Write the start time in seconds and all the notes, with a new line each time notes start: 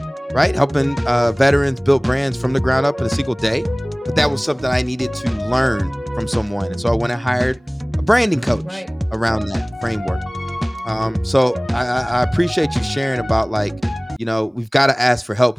Already playing: D#3 C#4 F#4
0.03 closed hi-hat
0.07 C#5
0.17 muted clean electric guitar stroke, closed hi-hat
0.30 D#2 D#4, closed hi-hat
0.43 F#4, muted clean electric guitar stroke, kick, closed hi-hat
0.57 closed hi-hat
0.61 G#4
0.70 D#2 C#4, closed hi-hat
0.79 A#4
0.83 C#4, closed hi-hat
0.97 A#1, muted clean electric guitar stroke, kick, snare, clap, closed hi-hat
1.10 closed hi-hat
1.23 F#1 F#3 D#4 F4 A#4, open hi-hat
1.37 F4, closed hi-hat
1.50 F#1 F#4, kick, closed hi-hat
1.64 closed hi-hat
1.77 F#1, muted clean electric guitar stroke, closed hi-hat
1.91 F4, closed hi-hat
2.04 F4, kick, snare, clap, closed hi-hat
2.18 closed hi-hat
2.31 A#1, muted clean electric guitar stroke, closed hi-hat
2.44 F#4, closed hi-hat
2.58 F#2 A#4, muted clean electric guitar stroke, kick, closed hi-hat
2.72 closed hi-hat
2.85 F4, closed hi-hat
2.94 C#5
2.98 F2 F4, closed hi-hat
3.12 F#2 C#4, kick, snare, clap, closed hi-hat
3.25 muted clean electric guitar stroke, closed hi-hat
3.30 A#4
3.38 G#1 G#3 B3 F#4, open hi-hat
3.52 G1 B3, closed hi-hat
3.65 G#1 G#3 B4, kick, closed hi-hat
3.79 closed hi-hat
3.84 G#4
3.92 muted clean electric guitar stroke, closed hi-hat
4.01 B3 B4
4.05 D#2, closed hi-hat
4.18 G#2 B3, kick, snare, clap, closed hi-hat
4.32 closed hi-hat
4.46 muted clean electric guitar stroke, closed hi-hat
4.59 G#1 D#4, closed hi-hat
4.72 muted clean electric guitar stroke, kick, closed hi-hat
4.86 closed hi-hat
4.99 G#1 C#4 C#5, closed hi-hat
5.13 C#4, closed hi-hat
5.26 F#1 D#5, muted clean electric guitar stroke, kick, snare, clap, closed hi-hat
5.40 closed hi-hat
5.44 D#5
5.53 C#2 C#3 D#4 F4, open hi-hat
5.61 C#5
5.66 F4, closed hi-hat
5.79 C#2 C#4 B4, kick, closed hi-hat
5.94 B4, closed hi-hat
6.06 C#2, muted clean electric guitar stroke, closed hi-hat
6.19 B3, closed hi-hat
6.32 G#3, kick, snare, clap, closed hi-hat
6.47 closed hi-hat
6.60 F2, muted clean electric guitar stroke, closed hi-hat
6.74 G#3, closed hi-hat
6.87 C#3, muted clean electric guitar stroke, kick, closed hi-hat
7.00 closed hi-hat
7.13 C#4, closed hi-hat
7.27 G#2 B3, closed hi-hat
7.40 G#1 G#3, kick, snare, clap, closed hi-hat
7.54 muted clean electric guitar stroke, closed hi-hat
7.67 C#2, open hi-hat
7.80 D2 B3, closed hi-hat
7.94 D#2 D#3 C#4 D#4 F#4, kick, closed hi-hat
8.07 closed hi-hat
8.20 muted clean electric guitar stroke, closed hi-hat
8.33 A#2 C#4, closed hi-hat
8.46 D#3 C#4, kick, snare, clap, closed hi-hat
8.60 closed hi-hat
8.74 muted clean electric guitar stroke, closed hi-hat
8.88 D#2 D#4, closed hi-hat
9.01 muted clean electric guitar stroke, kick, closed hi-hat
9.14 closed hi-hat
9.27 D#2 C#4 D#5, closed hi-hat
9.41 C#4, closed hi-hat
9.54 A#1 F#5, muted clean electric guitar stroke, kick, snare, clap, closed hi-hat
9.68 closed hi-hat
9.72 F#5
9.81 F#1 F#3 D#4 F4 A#4, open hi-hat
9.90 F5, closed hi-hat
9.95 F4
10.08 F#1 F#4 F#5, kick, closed hi-hat
10.22 closed hi-hat
10.26 C#6
10.34 F#1, muted clean electric guitar stroke, closed hi-hat
10.48 F4, closed hi-hat
10.62 F4, kick, snare, clap, closed hi-hat
10.75 closed hi-hat
10.88 A#1, muted clean electric guitar stroke, closed hi-hat
11.02 F#4, closed hi-hat
11.15 F#2, muted clean electric guitar stroke, kick, closed hi-hat
11.29 closed hi-hat
11.41 F4 C#5, closed hi-hat
11.55 F2 F4 D#5, closed hi-hat
11.69 F#2 C#4 F5, kick, snare, clap, closed hi-hat
11.82 F#5, muted clean electric guitar stroke, closed hi-hat
11.95 G#1 G#3 B3 F#4 G#5, open hi-hat
12.09 G1 B3 F#5, closed hi-hat
12.22 G#1 G#3, kick, closed hi-hat
12.36 D#5, closed hi-hat
12.49 F#5, muted clean electric guitar stroke, closed hi-hat
12.62 D#2 B3 G#5, closed hi-hat
12.75 G#2 B3 F#5, kick, snare, clap, closed hi-hat
12.89 F#5, closed hi-hat
13.03 muted clean electric guitar stroke, closed hi-hat
13.16 G#1 D#4, closed hi-hat
13.29 muted clean electric guitar stroke, kick, closed hi-hat
13.42 closed hi-hat
13.55 G#1 C#4, closed hi-hat
13.69 C#4, closed hi-hat
13.83 F#1 G#5, muted clean electric guitar stroke, kick, snare, clap, closed hi-hat
13.96 F#5, closed hi-hat
14.09 C#2 C#3 B3 D#4 F4 F5, open hi-hat